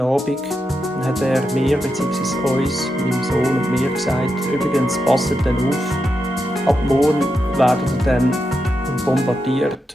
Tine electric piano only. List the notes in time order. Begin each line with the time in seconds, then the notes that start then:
1.99 F#3 A#3 D#4 F#4
2.30 F#3 A#3 D#4 F#4
4.59 F#3 A#3 D#4 F#4
4.91 F#3 A#3 D#4 F#4
7.20 F#3 A#3 D#4 F#4
7.52 F#3 A#3 D#4
7.56 F#4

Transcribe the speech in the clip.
Abend, hat er mir bzw. uns, meinem Sohn und mir gesagt, übrigens, passet dann auf, ab morgen werdet ihr dann bombardiert